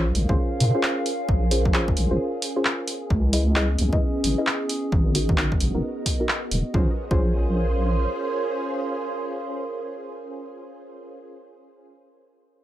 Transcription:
Already playing: wobble bass A#1, string machine C#4 F4 G#4 C5, ambient pad G#4 A#4 D#5 F5
0.15 wobble bass A#1, open hi-hat
0.29 wobble bass A#1, synth stab C#4 F4 G#4 C5, kick
0.60 wobble bass A#2, open hi-hat
0.74 synth stab C#4 F4 G#4 C5
0.83 clap
1.06 open hi-hat
1.29 wobble bass A#1, kick
1.51 synth stab C#4 F4 G#4 C5, open hi-hat
1.65 kick
1.74 synth stab C#4 F4 G#4 C5, clap
1.88 kick
1.97 wobble bass A#1, open hi-hat
2.11 wobble bass A#1, synth stab C#4 F4 G#4 C5
2.42 open hi-hat
2.56 synth stab C#4 F4 G#4 C5
2.65 clap
2.88 string machine B3 E4 D#5, ambient pad C#4, open hi-hat
3.00 ambient pad G#4
3.10 wobble bass C#2, kick
3.33 synth stab E4 G#4 B4 D#5, open hi-hat
3.56 synth stab E4 G#4 B4 D#5, clap
3.78 wobble bass C#2, open hi-hat
3.93 wobble bass C#2, synth stab E4 G#4 B4 D#5, kick
4.24 wobble bass G#1, open hi-hat
4.38 synth stab E4 G#4 B4 D#5
4.47 clap
4.69 open hi-hat
4.92 wobble bass G#1, string machine B3 F#4 A#4, kick
5.15 synth stab B3 D#4 F#4 A#4, open hi-hat
5.29 kick
5.38 synth stab B3 D#4 F#4 A#4, ambient pad D#5, clap
5.52 kick
5.60 wobble bass G#1, open hi-hat
5.75 wobble bass G#1, synth stab B3 D#4 F#4 A#4
6.06 kick, open hi-hat
6.20 synth stab B3 D#4 F#4 A#4
6.29 clap
6.51 wobble bass D#1, open hi-hat
6.74 wobble bass A#1, synth stab C#4 F4 G#4 C5, string machine C#4 F4 G#4 C5, ambient pad A#4, kick
6.82 ambient pad F5
6.90 ambient pad C6
7.11 wobble bass A#1, synth stab C#4 F4 G#4 C5, kick

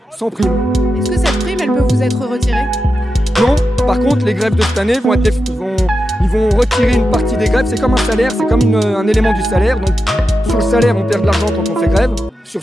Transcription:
0.39 808-style bass G#1, synth keys G#3 F#4, synth pluck B3, closed hi-hat
0.47 synth keys B4
0.64 808-style bass G#2
0.75 808-style bass G#1, closed hi-hat
0.96 808-style bass G#2
1.06 808-style bass G#1, closed hi-hat
1.17 808-style bass G#1
1.27 clap, closed hi-hat
1.34 closed hi-hat
1.41 closed hi-hat
1.59 closed hi-hat
1.68 synth pluck B3
1.80 808-style bass G#1
1.89 808-style bass G#2, closed hi-hat
2.10 closed hi-hat
2.43 808-style bass G#1, closed hi-hat
2.53 synth pluck G#5
2.73 closed hi-hat
2.85 808-style bass B1
3.15 808-style bass G#1, closed hi-hat
3.27 closed hi-hat
3.36 808-style bass D#3, synth pluck B4, clap
3.47 808-style bass G#1, cross-stick
3.57 808-style bass G#1, closed hi-hat
3.78 808-style bass G#1, synth pluck B3, closed hi-hat
3.99 808-style bass B1
4.10 808-style bass G#2, closed hi-hat
4.41 closed hi-hat
4.52 808-style bass D#2
4.62 clap, closed hi-hat
4.69 closed hi-hat
4.76 closed hi-hat
4.94 closed hi-hat
5.04 synth pluck B3
5.15 808-style bass G#1
5.25 808-style bass G#1, closed hi-hat
5.46 808-style bass A#1, closed hi-hat
5.78 808-style bass G#1, closed hi-hat
5.89 synth pluck G#5
6.09 808-style bass G#2, closed hi-hat
6.20 808-style bass G#1
6.41 808-style bass B1
6.51 808-style bass G#1, closed hi-hat
6.62 closed hi-hat
6.72 808-style bass G#2, synth pluck B4, clap
6.83 808-style bass G#1, cross-stick
6.90 808-style bass G#1, synth keys G#3 F#4 G#4, closed hi-hat
7.10 synth keys G#3 D#4
7.14 808-style bass G#1, synth pluck D#4, synth keys F#4, closed hi-hat
7.35 808-style bass G#2
7.46 808-style bass G#1, closed hi-hat
7.67 808-style bass G#2
7.77 808-style bass G#1, closed hi-hat
7.88 808-style bass G#1
7.98 clap, closed hi-hat
8.05 closed hi-hat
8.12 closed hi-hat
8.30 closed hi-hat
8.40 synth pluck D#4
8.51 808-style bass G#1
8.61 808-style bass G#2, closed hi-hat
8.82 closed hi-hat
9.14 808-style bass G#1, closed hi-hat
9.24 synth pluck G#5
9.45 closed hi-hat
9.56 808-style bass B1
9.87 808-style bass G#1, closed hi-hat
9.98 closed hi-hat
10.08 808-style bass D#3, synth pluck D#5, clap
10.19 808-style bass G#1, cross-stick
10.29 808-style bass G#1, closed hi-hat
10.46 808-style bass G#1, synth keys G#3 E4, synth pluck E4, closed hi-hat
10.51 synth keys A#4 C#5
10.71 808-style bass B1
10.82 808-style bass G#2, closed hi-hat
11.13 closed hi-hat
11.24 808-style bass D#2
11.34 clap, closed hi-hat
11.40 closed hi-hat
11.47 closed hi-hat
11.66 closed hi-hat
11.76 synth pluck E4
11.87 808-style bass G#1
11.96 808-style bass G#1, closed hi-hat
12.17 808-style bass A#1, closed hi-hat

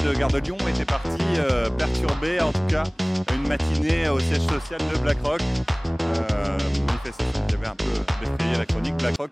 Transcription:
0.00 analog synth bass D#2
0.14 analog synth bass B1, shaker
0.29 kick, closed hi-hat, shaker
0.45 shaker
0.59 analog synth bass B1, open hi-hat, shaker
0.75 shaker
0.89 kick, clap, closed hi-hat, shaker
1.04 analog synth bass E2, shaker
1.20 analog synth bass E2, open hi-hat, shaker
1.34 shaker
1.49 analog synth bass B1, kick, closed hi-hat, shaker
1.64 shaker
1.79 open hi-hat, shaker
1.94 shaker
2.09 kick, clap, closed hi-hat, shaker
2.25 shaker
2.39 analog synth bass A#1, open hi-hat, shaker
2.54 analog synth bass F#2, shaker
2.69 kick, closed hi-hat, shaker
2.85 shaker
2.99 analog synth bass F#2, open hi-hat, shaker
3.14 shaker
3.29 kick, clap, closed hi-hat, shaker
3.44 analog synth bass B1, shaker
3.59 analog synth bass D#2, open hi-hat, shaker
3.74 shaker
3.89 analog synth bass E2, kick, closed hi-hat, shaker
4.04 shaker
4.19 open hi-hat, shaker
4.34 shaker
4.49 kick, clap, closed hi-hat, shaker
4.65 shaker
4.79 analog synth bass D#2, open hi-hat, shaker
4.94 analog synth bass B1, shaker
5.09 kick, closed hi-hat, shaker
5.24 shaker
5.39 analog synth bass B1, open hi-hat, shaker
5.54 shaker
5.69 kick, clap, closed hi-hat, shaker
5.84 analog synth bass E2, shaker
5.99 analog synth bass E2, open hi-hat, shaker
6.14 shaker
6.29 analog synth bass C#2, kick, closed hi-hat, shaker
6.44 shaker
6.59 open hi-hat, shaker
6.74 shaker
6.89 kick, clap, closed hi-hat, shaker
7.04 shaker
7.19 analog synth bass B1, open hi-hat, shaker
7.34 analog synth bass G#1, shaker
7.49 kick, closed hi-hat, shaker
7.64 shaker
7.79 analog synth bass G#1, open hi-hat, shaker
7.94 shaker
8.09 kick, clap, closed hi-hat, shaker
8.24 analog synth bass C#2, shaker
8.39 analog synth bass E2, open hi-hat, shaker
8.54 shaker
8.69 analog synth bass E2, kick, closed hi-hat, shaker
8.84 shaker
8.99 open hi-hat, shaker

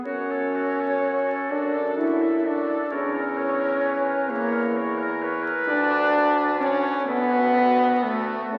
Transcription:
0.05 bassoon F#2, french horn C#4, oboe F#4, clarinet C#5, flute C#5
0.30 oboe A4
0.55 oboe F#4
0.80 oboe A4
1.03 oboe F#4
1.27 oboe A4
1.50 bassoon F#2, french horn D4, oboe F#4, clarinet A4, flute D5
1.73 oboe A4
1.97 french horn E4, oboe F#4, flute E5
2.21 oboe A4
2.45 french horn D4, oboe F#4, flute D5
2.68 oboe A4
2.90 bassoon E2, french horn C#4, clarinet A#4, oboe C#5, flute C#5
3.15 oboe A#4
3.37 clarinet A#4, oboe C#5
3.60 oboe A#4
3.83 clarinet B4, oboe C#5
4.06 oboe A#4
4.29 bassoon E2, french horn A#3, flute A#4, oboe C#5, clarinet C#5
4.52 oboe A#4
4.75 clarinet A#4, oboe C#5
4.98 oboe A#4
5.22 clarinet B4, oboe C#5
5.43 oboe A#4
5.68 bassoon D2, french horn D4, oboe D5, flute D5
5.91 oboe B4
6.13 oboe D5
6.37 oboe B4
6.60 french horn C#4, flute C#5, oboe D5
6.84 oboe B4
7.06 bassoon D2, french horn B3, clarinet F#4, oboe A4, flute B4
7.30 oboe F#4
7.54 oboe A4
7.77 oboe F#4
8.01 french horn A3, oboe A4, flute A4
8.27 oboe F#4
8.52 bassoon C#2, french horn C#4, oboe A4, clarinet A4, flute C#5

